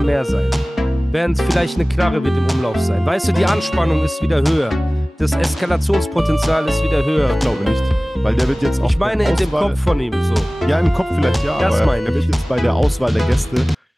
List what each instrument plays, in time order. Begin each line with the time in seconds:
Already playing: fm bass C2, synth pluck A#3 C4 E4
0.04 alto saxophone A#4
0.29 fm bass C2
0.53 snare, clap
0.77 fm bass C2, synth pluck A#3 C4 E4
1.27 fm bass C2
1.39 synth pluck A#3 C4 G4
1.51 snare, clap
1.76 fm bass C2
2.00 synth pluck A3 E4 F4
2.25 fm bass F2, alto saxophone G4
2.50 snare, clap
2.74 fm bass F2, synth pluck A3 G4 E5, alto saxophone F4
3.23 fm bass F2
3.35 synth pluck A3 E4 F4, alto saxophone C5
3.47 alto saxophone C#5, snare, clap
3.72 fm bass D2, synth pluck C#4 D4 F#4
3.84 alto saxophone C#5
4.22 fm bass D2
4.46 snare, clap
4.70 fm bass D2, synth pluck C#4 D4 F#4
5.20 fm bass D2
5.32 synth pluck C#4 D4 E4
5.44 snare, clap
5.57 clap
5.69 fm bass D2
5.93 synth pluck C#4 E4 A4
6.18 fm bass A1, alto saxophone D5
6.43 snare, clap
6.67 fm bass A1, synth pluck C#4 E4 A4, alto saxophone C#5
7.17 fm bass A1, alto saxophone B4
7.29 synth pluck C#4 E4 A4
7.42 snare, clap
7.66 fm bass C2, synth pluck C4 E4 A#4, alto saxophone C5
7.91 kick
8.15 fm bass C2, alto saxophone A#4
8.40 kick, snare, clap
8.64 fm bass C2, synth pluck C4 E4 A#4
8.90 kick
9.14 fm bass C2
9.25 synth pluck C4 E4 A#4
9.38 kick, snare, clap
9.63 fm bass C2
9.87 synth pluck E4 F4 A4, kick
10.12 fm bass F2, alto saxophone G4
10.36 kick, snare, clap
10.61 fm bass F2, synth pluck F4 A4 E5, alto saxophone F4
10.86 kick
11.10 fm bass F2
11.22 synth pluck E4 F4 A4, alto saxophone C5
11.35 alto saxophone C#5, kick, snare, clap
11.59 fm bass E2, synth pluck E4 G#4 B4
11.72 alto saxophone B4
11.84 kick
12.08 fm bass E2
12.33 kick, snare, clap
12.57 fm bass E2, synth pluck E4 G#4 B4
12.83 kick, snare
13.07 fm bass E2, snare
13.19 synth pluck E4 G#4 B4, snare
13.32 kick, snare
13.56 fm bass E2, snare
13.69 snare